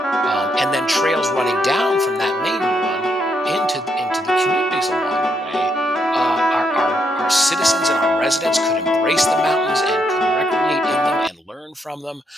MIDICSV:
0, 0, Header, 1, 3, 480
1, 0, Start_track
1, 0, Key_signature, 2, "major"
1, 0, Tempo, 415225
1, 881, Time_signature, 4, 2, 24, 8
1, 13033, End_track
2, 0, Start_track
2, 0, Title_t, "Cavaquinho"
2, 0, Program_c, 0, 24
2, 144, Note_on_c, 0, 66, 68
2, 149, Note_on_c, 0, 71, 61
2, 158, Note_on_c, 0, 74, 74
2, 229, Note_off_c, 0, 66, 0
2, 232, Note_off_c, 0, 71, 0
2, 236, Note_off_c, 0, 74, 0
2, 269, Note_on_c, 0, 66, 66
2, 278, Note_on_c, 0, 71, 59
2, 286, Note_on_c, 0, 74, 75
2, 494, Note_off_c, 0, 66, 0
2, 498, Note_off_c, 0, 71, 0
2, 502, Note_off_c, 0, 74, 0
2, 619, Note_on_c, 0, 66, 66
2, 624, Note_on_c, 0, 71, 58
2, 633, Note_on_c, 0, 74, 61
2, 870, Note_off_c, 0, 66, 0
2, 874, Note_off_c, 0, 71, 0
2, 874, Note_off_c, 0, 74, 0
2, 1103, Note_on_c, 0, 67, 70
2, 1109, Note_on_c, 0, 71, 59
2, 1119, Note_on_c, 0, 74, 73
2, 1264, Note_off_c, 0, 67, 0
2, 1267, Note_off_c, 0, 71, 0
2, 1272, Note_off_c, 0, 74, 0
2, 1340, Note_on_c, 0, 67, 64
2, 1350, Note_on_c, 0, 71, 58
2, 1356, Note_on_c, 0, 74, 76
2, 1503, Note_off_c, 0, 67, 0
2, 1508, Note_off_c, 0, 71, 0
2, 1511, Note_off_c, 0, 74, 0
2, 1572, Note_on_c, 0, 67, 65
2, 1580, Note_on_c, 0, 71, 62
2, 1586, Note_on_c, 0, 74, 75
2, 1880, Note_off_c, 0, 67, 0
2, 1883, Note_off_c, 0, 71, 0
2, 1886, Note_off_c, 0, 74, 0
2, 2058, Note_on_c, 0, 67, 70
2, 2069, Note_on_c, 0, 71, 64
2, 2077, Note_on_c, 0, 76, 77
2, 2149, Note_off_c, 0, 67, 0
2, 2154, Note_off_c, 0, 71, 0
2, 2158, Note_off_c, 0, 76, 0
2, 2197, Note_on_c, 0, 67, 63
2, 2201, Note_on_c, 0, 71, 60
2, 2209, Note_on_c, 0, 74, 69
2, 2420, Note_off_c, 0, 67, 0
2, 2422, Note_off_c, 0, 71, 0
2, 2426, Note_off_c, 0, 74, 0
2, 2540, Note_on_c, 0, 67, 76
2, 2551, Note_on_c, 0, 71, 69
2, 2557, Note_on_c, 0, 73, 87
2, 2793, Note_off_c, 0, 67, 0
2, 2798, Note_off_c, 0, 71, 0
2, 2801, Note_off_c, 0, 73, 0
2, 3025, Note_on_c, 0, 66, 65
2, 3034, Note_on_c, 0, 69, 63
2, 3040, Note_on_c, 0, 74, 75
2, 3187, Note_off_c, 0, 66, 0
2, 3191, Note_off_c, 0, 69, 0
2, 3194, Note_off_c, 0, 74, 0
2, 3266, Note_on_c, 0, 66, 66
2, 3277, Note_on_c, 0, 69, 58
2, 3283, Note_on_c, 0, 74, 76
2, 3428, Note_off_c, 0, 66, 0
2, 3433, Note_off_c, 0, 69, 0
2, 3436, Note_off_c, 0, 74, 0
2, 3511, Note_on_c, 0, 66, 73
2, 3523, Note_on_c, 0, 69, 56
2, 3533, Note_on_c, 0, 74, 73
2, 3813, Note_off_c, 0, 66, 0
2, 3815, Note_off_c, 0, 69, 0
2, 3822, Note_off_c, 0, 74, 0
2, 3990, Note_on_c, 0, 66, 68
2, 3997, Note_on_c, 0, 69, 59
2, 4010, Note_on_c, 0, 74, 76
2, 4076, Note_off_c, 0, 66, 0
2, 4079, Note_off_c, 0, 69, 0
2, 4086, Note_off_c, 0, 74, 0
2, 4114, Note_on_c, 0, 66, 64
2, 4126, Note_on_c, 0, 69, 56
2, 4131, Note_on_c, 0, 74, 68
2, 4341, Note_off_c, 0, 66, 0
2, 4343, Note_off_c, 0, 69, 0
2, 4348, Note_off_c, 0, 74, 0
2, 4476, Note_on_c, 0, 66, 79
2, 4479, Note_on_c, 0, 69, 76
2, 4486, Note_on_c, 0, 74, 70
2, 4774, Note_off_c, 0, 66, 0
2, 4776, Note_off_c, 0, 69, 0
2, 4776, Note_off_c, 0, 74, 0
2, 4948, Note_on_c, 0, 66, 70
2, 4956, Note_on_c, 0, 69, 60
2, 4965, Note_on_c, 0, 74, 68
2, 5109, Note_off_c, 0, 66, 0
2, 5114, Note_off_c, 0, 69, 0
2, 5116, Note_off_c, 0, 74, 0
2, 5189, Note_on_c, 0, 66, 64
2, 5196, Note_on_c, 0, 69, 59
2, 5207, Note_on_c, 0, 74, 76
2, 5350, Note_off_c, 0, 66, 0
2, 5354, Note_off_c, 0, 69, 0
2, 5359, Note_off_c, 0, 74, 0
2, 5442, Note_on_c, 0, 66, 68
2, 5448, Note_on_c, 0, 69, 64
2, 5456, Note_on_c, 0, 74, 78
2, 5737, Note_off_c, 0, 66, 0
2, 5740, Note_off_c, 0, 69, 0
2, 5744, Note_off_c, 0, 74, 0
2, 5908, Note_on_c, 0, 66, 68
2, 5913, Note_on_c, 0, 69, 61
2, 5924, Note_on_c, 0, 74, 74
2, 5996, Note_off_c, 0, 66, 0
2, 5998, Note_off_c, 0, 69, 0
2, 6004, Note_off_c, 0, 74, 0
2, 6045, Note_on_c, 0, 66, 66
2, 6055, Note_on_c, 0, 69, 54
2, 6065, Note_on_c, 0, 74, 71
2, 6266, Note_off_c, 0, 66, 0
2, 6268, Note_off_c, 0, 69, 0
2, 6276, Note_off_c, 0, 74, 0
2, 6398, Note_on_c, 0, 66, 76
2, 6403, Note_on_c, 0, 69, 72
2, 6414, Note_on_c, 0, 74, 85
2, 6644, Note_off_c, 0, 66, 0
2, 6646, Note_off_c, 0, 69, 0
2, 6652, Note_off_c, 0, 74, 0
2, 6885, Note_on_c, 0, 66, 67
2, 6891, Note_on_c, 0, 71, 54
2, 6898, Note_on_c, 0, 74, 75
2, 7039, Note_off_c, 0, 66, 0
2, 7040, Note_off_c, 0, 71, 0
2, 7045, Note_off_c, 0, 74, 0
2, 7125, Note_on_c, 0, 66, 71
2, 7133, Note_on_c, 0, 71, 58
2, 7142, Note_on_c, 0, 73, 72
2, 7279, Note_off_c, 0, 66, 0
2, 7280, Note_off_c, 0, 71, 0
2, 7287, Note_off_c, 0, 73, 0
2, 7353, Note_on_c, 0, 66, 71
2, 7363, Note_on_c, 0, 71, 67
2, 7374, Note_on_c, 0, 74, 64
2, 7653, Note_off_c, 0, 66, 0
2, 7659, Note_off_c, 0, 71, 0
2, 7662, Note_off_c, 0, 74, 0
2, 7830, Note_on_c, 0, 66, 67
2, 7836, Note_on_c, 0, 71, 64
2, 7849, Note_on_c, 0, 73, 78
2, 7917, Note_off_c, 0, 66, 0
2, 7921, Note_off_c, 0, 71, 0
2, 7927, Note_off_c, 0, 73, 0
2, 7955, Note_on_c, 0, 66, 62
2, 7967, Note_on_c, 0, 71, 59
2, 7972, Note_on_c, 0, 74, 68
2, 8181, Note_off_c, 0, 66, 0
2, 8187, Note_off_c, 0, 71, 0
2, 8190, Note_off_c, 0, 74, 0
2, 8309, Note_on_c, 0, 66, 67
2, 8315, Note_on_c, 0, 71, 59
2, 8324, Note_on_c, 0, 74, 63
2, 8559, Note_off_c, 0, 66, 0
2, 8563, Note_off_c, 0, 71, 0
2, 8565, Note_off_c, 0, 74, 0
2, 8797, Note_on_c, 0, 64, 72
2, 8801, Note_on_c, 0, 69, 64
2, 8812, Note_on_c, 0, 73, 71
2, 8955, Note_off_c, 0, 64, 0
2, 8957, Note_off_c, 0, 69, 0
2, 8959, Note_off_c, 0, 73, 0
2, 9033, Note_on_c, 0, 64, 76
2, 9045, Note_on_c, 0, 69, 77
2, 9052, Note_on_c, 0, 73, 79
2, 9193, Note_off_c, 0, 64, 0
2, 9200, Note_off_c, 0, 69, 0
2, 9201, Note_off_c, 0, 73, 0
2, 9273, Note_on_c, 0, 64, 84
2, 9281, Note_on_c, 0, 69, 79
2, 9292, Note_on_c, 0, 73, 80
2, 9573, Note_off_c, 0, 64, 0
2, 9578, Note_off_c, 0, 69, 0
2, 9580, Note_off_c, 0, 73, 0
2, 9762, Note_on_c, 0, 64, 81
2, 9771, Note_on_c, 0, 69, 72
2, 9777, Note_on_c, 0, 73, 91
2, 9843, Note_off_c, 0, 64, 0
2, 9847, Note_off_c, 0, 69, 0
2, 9851, Note_off_c, 0, 73, 0
2, 9891, Note_on_c, 0, 64, 75
2, 9898, Note_on_c, 0, 69, 67
2, 9907, Note_on_c, 0, 76, 87
2, 10108, Note_off_c, 0, 64, 0
2, 10112, Note_off_c, 0, 69, 0
2, 10117, Note_off_c, 0, 76, 0
2, 10239, Note_on_c, 0, 64, 79
2, 10248, Note_on_c, 0, 69, 70
2, 10256, Note_on_c, 0, 73, 85
2, 10483, Note_off_c, 0, 64, 0
2, 10488, Note_off_c, 0, 69, 0
2, 10492, Note_off_c, 0, 73, 0
2, 10594, Note_on_c, 0, 66, 73
2, 10604, Note_on_c, 0, 69, 58
2, 10612, Note_on_c, 0, 74, 79
2, 10673, Note_off_c, 0, 66, 0
2, 10675, Note_off_c, 0, 69, 0
2, 10681, Note_off_c, 0, 74, 0
2, 10706, Note_on_c, 0, 66, 76
2, 10713, Note_on_c, 0, 69, 69
2, 10722, Note_on_c, 0, 74, 82
2, 10794, Note_off_c, 0, 66, 0
2, 10798, Note_off_c, 0, 69, 0
2, 10802, Note_off_c, 0, 74, 0
2, 10840, Note_on_c, 0, 66, 71
2, 10845, Note_on_c, 0, 69, 66
2, 10853, Note_on_c, 0, 76, 78
2, 11062, Note_off_c, 0, 66, 0
2, 11065, Note_off_c, 0, 69, 0
2, 11068, Note_off_c, 0, 76, 0
2, 11191, Note_on_c, 0, 66, 73
2, 11197, Note_on_c, 0, 69, 70
2, 11207, Note_on_c, 0, 74, 76
2, 11567, Note_off_c, 0, 66, 0
2, 11571, Note_off_c, 0, 69, 0
2, 11572, Note_off_c, 0, 74, 0
2, 11801, Note_on_c, 0, 66, 73
2, 11811, Note_on_c, 0, 69, 64
2, 11817, Note_on_c, 0, 76, 78
2, 12021, Note_off_c, 0, 66, 0
2, 12026, Note_off_c, 0, 69, 0
2, 12029, Note_off_c, 0, 76, 0
2, 12154, Note_on_c, 0, 66, 74
2, 12162, Note_on_c, 0, 69, 64
2, 12171, Note_on_c, 0, 74, 80
2, 12376, Note_off_c, 0, 66, 0
2, 12380, Note_off_c, 0, 69, 0
2, 12384, Note_off_c, 0, 74, 0
2, 12521, Note_on_c, 0, 66, 72
2, 12531, Note_on_c, 0, 69, 62
2, 12537, Note_on_c, 0, 74, 78
2, 12594, Note_off_c, 0, 66, 0
2, 12596, Note_off_c, 0, 69, 0
2, 12601, Note_off_c, 0, 74, 0
2, 12620, Note_on_c, 0, 66, 76
2, 12633, Note_on_c, 0, 69, 72
2, 12640, Note_on_c, 0, 74, 83
2, 12708, Note_off_c, 0, 66, 0
2, 12714, Note_off_c, 0, 69, 0
2, 12718, Note_off_c, 0, 74, 0
2, 12761, Note_on_c, 0, 66, 72
2, 12773, Note_on_c, 0, 69, 67
2, 12779, Note_on_c, 0, 74, 82
2, 12979, Note_off_c, 0, 66, 0
2, 12985, Note_off_c, 0, 69, 0
2, 12988, Note_off_c, 0, 74, 0
2, 13033, End_track
3, 0, Start_track
3, 0, Title_t, "Cor anglais"
3, 0, Program_c, 1, 69
3, 45, Note_on_c, 1, 61, 81
3, 391, Note_on_c, 1, 62, 81
3, 408, Note_off_c, 1, 61, 0
3, 856, Note_off_c, 1, 62, 0
3, 863, Note_on_c, 1, 64, 88
3, 1078, Note_on_c, 1, 62, 84
3, 1095, Note_off_c, 1, 64, 0
3, 1554, Note_off_c, 1, 62, 0
3, 1561, Note_on_c, 1, 66, 88
3, 1798, Note_on_c, 1, 67, 104
3, 1815, Note_off_c, 1, 66, 0
3, 2542, Note_off_c, 1, 67, 0
3, 2760, Note_on_c, 1, 64, 85
3, 2998, Note_off_c, 1, 64, 0
3, 3005, Note_on_c, 1, 66, 90
3, 3471, Note_off_c, 1, 66, 0
3, 3483, Note_on_c, 1, 66, 83
3, 3705, Note_on_c, 1, 64, 90
3, 3723, Note_off_c, 1, 66, 0
3, 3852, Note_on_c, 1, 62, 76
3, 3870, Note_off_c, 1, 64, 0
3, 4226, Note_off_c, 1, 62, 0
3, 4744, Note_on_c, 1, 64, 90
3, 4848, Note_off_c, 1, 64, 0
3, 4948, Note_on_c, 1, 66, 102
3, 5404, Note_off_c, 1, 66, 0
3, 5441, Note_on_c, 1, 66, 88
3, 5550, Note_off_c, 1, 66, 0
3, 5681, Note_on_c, 1, 64, 88
3, 5815, Note_on_c, 1, 62, 76
3, 5832, Note_off_c, 1, 64, 0
3, 6167, Note_off_c, 1, 62, 0
3, 6638, Note_on_c, 1, 62, 93
3, 6886, Note_on_c, 1, 64, 98
3, 6903, Note_off_c, 1, 62, 0
3, 7350, Note_off_c, 1, 64, 0
3, 7357, Note_on_c, 1, 64, 101
3, 7758, Note_on_c, 1, 62, 88
3, 7775, Note_off_c, 1, 64, 0
3, 8008, Note_on_c, 1, 61, 84
3, 8025, Note_off_c, 1, 62, 0
3, 8344, Note_off_c, 1, 61, 0
3, 8361, Note_on_c, 1, 61, 91
3, 9978, Note_off_c, 1, 61, 0
3, 10458, Note_on_c, 1, 62, 84
3, 10943, Note_on_c, 1, 66, 90
3, 10960, Note_off_c, 1, 62, 0
3, 11172, Note_on_c, 1, 67, 84
3, 11190, Note_off_c, 1, 66, 0
3, 11429, Note_on_c, 1, 69, 94
3, 11446, Note_off_c, 1, 67, 0
3, 11668, Note_on_c, 1, 66, 92
3, 11685, Note_off_c, 1, 69, 0
3, 12138, Note_on_c, 1, 64, 91
3, 12155, Note_off_c, 1, 66, 0
3, 12529, Note_on_c, 1, 62, 90
3, 12546, Note_off_c, 1, 64, 0
3, 12863, Note_on_c, 1, 64, 87
3, 12880, Note_off_c, 1, 62, 0
3, 13033, Note_off_c, 1, 64, 0
3, 13033, End_track
0, 0, End_of_file